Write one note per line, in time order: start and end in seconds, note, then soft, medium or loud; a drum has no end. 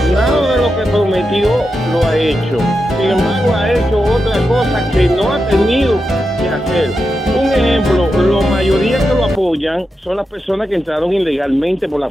0.00 0.26 C2 medium
0.00 0.17 C3 medium
0.00 0.17 G3 medium
0.00 0.17 A#3 medium
0.00 0.17 E4 medium
0.00 0.18 G4 medium
0.00 0.14 G5 loud
0.15 0.43 E5 medium
0.26 0.55 E2 loud
0.26 0.37 C3 medium
0.26 0.38 G3 medium
0.26 0.38 A#3 medium
0.26 0.38 E4 medium
0.26 0.38 G4 medium
0.43 0.82 D#5 medium
0.56 0.84 F2 medium
0.56 0.75 F3 medium
0.56 0.76 C4 medium
0.56 0.76 D#4 medium
0.56 0.76 G#4 medium
0.84 1.13 G2 medium
0.84 0.96 F3 medium
0.84 0.96 C4 medium
0.84 0.96 D#4 medium
0.84 0.96 G#4 medium
1.14 1.43 G#2 medium
1.14 1.34 F3 medium
1.14 1.34 C4 medium
1.14 1.34 D#4 medium
1.14 1.34 G#4 medium
1.14 1.45 G#5 medium
1.43 1.60 A#2 medium
1.43 1.54 F3 medium
1.43 1.54 C4 medium
1.43 1.54 D#4 medium
1.43 1.54 G#4 medium
1.43 1.61 F5 medium
1.60 1.74 F#5 medium
1.60 muted upright bass stroke soft
1.73 2.01 B2 medium
1.73 1.92 B2 medium
1.73 1.92 F3 medium
1.73 1.93 A3 medium
1.73 1.93 D4 medium
1.73 1.93 A4 medium
1.73 1.93 B4 medium
1.73 2.04 G5 medium
2.02 2.30 A2 medium
2.02 2.13 B2 medium
2.02 2.13 F3 medium
2.02 2.13 A3 medium
2.02 2.13 D4 medium
2.02 2.13 A4 loud
2.02 2.13 B4 medium
2.02 2.31 F5 medium
2.31 2.59 A#2 medium
2.31 2.50 D3 medium
2.31 2.50 F3 medium
2.31 2.51 G#3 medium
2.31 2.50 A#3 medium
2.31 2.51 D4 medium
2.31 2.51 F4 medium
2.31 2.50 G#4 medium
2.31 2.51 A#4 medium
2.58 2.88 C3 medium
2.58 2.70 D3 medium
2.58 2.71 F3 medium
2.58 2.71 G#3 medium
2.58 2.70 A#3 medium
2.58 2.71 D4 medium
2.58 2.71 F4 medium
2.58 2.70 G#4 medium
2.58 2.71 A#4 medium
2.58 2.92 G#5 medium
2.89 3.17 A2 medium
2.89 3.08 E3 medium
2.89 3.09 G3 medium
2.89 3.09 C4 medium
2.89 3.09 E4 medium
2.89 3.09 A4 medium
2.89 3.07 E5 medium
3.06 3.20 F#5 medium
3.18 3.46 G2 medium
3.18 3.29 E3 medium
3.18 3.29 G3 medium
3.18 3.29 C4 medium
3.18 3.29 E4 medium
3.18 3.29 A4 loud
3.18 3.48 G5 loud
3.47 3.76 E2 medium
3.47 3.66 E3 medium
3.47 3.67 G3 medium
3.47 3.67 C4 medium
3.47 3.67 E4 medium
3.47 3.67 A4 medium
3.47 3.76 E5 medium
3.76 4.04 C2 medium
3.76 3.87 E3 medium
3.76 3.87 G3 medium
3.76 3.87 C4 medium
3.76 3.88 E4 medium
3.76 3.88 A4 medium
4.04 4.34 G1 medium
4.04 4.25 D3 medium
4.04 4.25 F3 medium
4.04 4.25 B3 medium
4.04 4.25 D4 medium
4.04 4.25 G4 medium
4.04 4.36 G5 medium
4.34 4.63 B1 medium
4.34 4.45 D3 medium
4.34 4.45 F3 loud
4.34 4.45 B3 loud
4.34 4.46 D4 medium
4.34 4.46 G4 medium
4.34 4.50 F5 medium
4.51 4.63 F#5 medium
4.62 4.92 A1 medium
4.62 4.83 D3 medium
4.62 4.83 F3 medium
4.62 4.83 B3 medium
4.62 4.83 D4 medium
4.62 4.84 G4 medium
4.62 4.92 G5 medium
4.92 5.09 B1 medium
4.92 5.03 D3 medium
4.92 5.03 F3 medium
4.92 5.04 B3 medium
4.92 5.04 D4 medium
4.92 5.04 G4 medium
4.92 5.20 F5 medium
5.21 5.50 C2 medium
5.21 5.41 C3 medium
5.21 5.41 G3 medium
5.21 5.41 B3 medium
5.21 5.42 E4 medium
5.21 5.41 G4 medium
5.21 5.51 E5 medium
5.50 5.80 D2 medium
5.50 5.61 C3 medium
5.50 5.62 G3 medium
5.50 5.62 B3 medium
5.50 5.62 E4 loud
5.50 5.62 G4 medium
5.50 5.96 G5 medium
5.80 6.09 E2 medium
5.80 5.99 C3 medium
5.80 6.00 G3 medium
5.80 6.00 B3 medium
5.80 6.00 E4 medium
5.80 6.00 G4 medium
5.97 6.10 G5 medium
6.08 6.37 G2 medium
6.08 6.19 C3 medium
6.08 6.19 G3 medium
6.08 6.20 B3 medium
6.08 6.20 E4 medium
6.08 6.20 G4 medium
6.08 6.55 E5 medium
6.38 6.66 D2 medium
6.38 6.57 D3 medium
6.38 6.57 A3 medium
6.38 6.57 C4 medium
6.38 6.58 F#4 medium
6.38 6.58 A4 medium
6.67 6.95 F#2 medium
6.67 6.78 D3 medium
6.67 6.78 A3 loud
6.67 6.78 C4 loud
6.67 6.78 F#4 loud
6.67 6.78 A4 medium
6.67 6.98 F5 medium
6.97 7.25 E2 medium
6.97 7.16 D3 medium
6.97 7.16 A3 medium
6.97 7.16 C4 medium
6.97 7.17 F#4 medium
6.97 7.17 A4 medium
6.97 7.43 G5 medium
7.25 7.54 D2 medium
7.25 7.36 D3 medium
7.25 7.36 A3 medium
7.25 7.36 C4 medium
7.25 7.36 F#4 medium
7.25 7.36 A4 medium
7.43 7.55 G5 medium
7.53 7.82 C#2 medium
7.53 7.74 C#3 medium
7.53 7.74 G#3 medium
7.53 7.74 C4 medium
7.53 7.74 F4 medium
7.53 7.75 G#4 medium
7.53 8.00 D#5 medium
7.83 8.11 C2 medium
7.83 7.94 C#3 medium
7.83 7.94 G#3 loud
7.83 7.94 C4 medium
7.83 7.94 F4 loud
7.83 7.95 G#4 loud
8.12 8.40 A#1 medium
8.12 8.31 C#3 medium
8.12 8.32 G#3 medium
8.12 8.32 C4 medium
8.12 8.32 F4 medium
8.12 8.32 G#4 medium
8.12 8.43 C#5 medium
8.40 8.69 C2 medium
8.40 8.52 C#3 medium
8.40 8.52 G#3 medium
8.40 8.53 C4 medium
8.40 8.53 F4 medium
8.40 8.53 G#4 medium
8.40 8.87 F5 loud
8.70 8.98 D2 medium
8.70 8.89 D3 medium
8.70 8.90 F3 medium
8.70 8.90 C4 medium
8.70 8.90 D4 medium
8.70 8.90 A4 medium
8.88 9.01 F5 loud
8.98 9.27 A1 medium
8.98 9.11 D3 medium
8.98 9.11 F3 medium
8.98 9.11 C4 medium
8.98 9.11 D4 loud
8.98 9.11 A4 loud
8.98 9.35 D5 medium
9.28 9.35 G1 medium
9.28 9.35 D3 medium
9.28 9.35 F3 medium
9.28 9.35 B3 medium
9.28 9.35 D4 medium
9.28 9.35 G4 medium